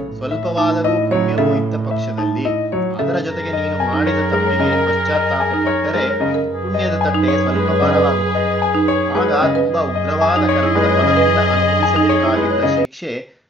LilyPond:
<<
  \new Staff \with { instrumentName = "Grand piano" } { \time 3/4 \key fis \dorian \tempo 4 = 112 r8 e''16 r16 a''16 r16 dis''16 r16 cis''16 r16 e''16 r16 | r8 e''16 r16 a''16 r16 dis''16 r16 cis''16 r16 e''16 r16 | \key fis \major r8 dis''16 r16 gis''16 r16 cis''16 r16 ais'16 r16 dis''16 r16 | r8 dis''16 r16 gis''16 r16 cis''16 r16 ais'16 r16 dis''16 r16 |
r8 dis''16 r16 gis''16 r16 cis''16 r16 b'16 r16 dis''16 r16 | r8 dis''16 r16 gis''16 r16 cis''16 r16 b'16 r16 dis''16 r16 | r8 dis''16 r16 gis''16 r16 cis''16 r16 b'16 r16 dis''16 r16 | r8 dis''16 r16 gis''16 r16 cis''16 r16 b'16 r16 dis''16 r16 | }
  \new Staff \with { instrumentName = "Marimba" } { \time 3/4 \key fis \dorian r4 dis'16 r16 e'16 r16 cis''16 r16 a'16 r16 | r4 dis'16 r16 e'16 r16 cis''16 r16 a'16 r16 | \key fis \major r4 r16 dis'16 r8. cis''16 r16 ais'16 | r4 r16 dis'16 r8. cis''16 r16 ais'16 |
r4 r16 dis'16 r8. cis''16 r16 b'16 | r4 r16 dis'16 r8. cis''16 r16 b'16 | r4 r16 dis'16 r16 e'16 r16 cis''16 r16 b'16 | r4 r16 dis'16 r16 e'16 r16 cis''16 r16 b'16 | }
  \new Staff \with { instrumentName = "Violin section" } { \time 3/4 \key fis \dorian r2. | r2. | \key fis \major <gis' ais'>2.~ | <gis' ais'>2~ <gis' ais'>8. r16 |
<gis' b'>2.~ | <gis' b'>2~ <gis' b'>8. r16 | <gis' dis''>2.~ | <gis' dis''>2~ <gis' dis''>8. r16 | }
  \new Staff \with { instrumentName = "Oboe" } { \time 3/4 \key fis \dorian r2. | r2. | \key fis \major ais'2.~ | ais'2~ ais'8. r16 |
gis'2.~ | gis'2~ gis'8. r16 | gis'2.~ | gis'2~ gis'8. r16 | }
  \new Staff \with { instrumentName = "Grand piano" } { \clef bass \time 3/4 \key fis \dorian r2 fis16 r16 cis16 r16 | r2 fis16 r16 cis16 r16 | \key fis \major r2 gis16 r16 cis16 r16 | r2 gis16 r16 cis16 r16 |
r2 gis16 r16 cis16 r16 | r2 gis16 r16 cis16 r16 | r2 gis16 r16 cis16 r16 | r2 gis16 r16 cis16 r16 | }
  \new Staff \with { instrumentName = "Double bass" } { \clef bass \time 3/4 \key fis \dorian a,2.~ | a,2. | \key fis \major fis,2.~ | fis,2. |
fis,2.~ | fis,2. | fis,2.~ | fis,2. | }
>>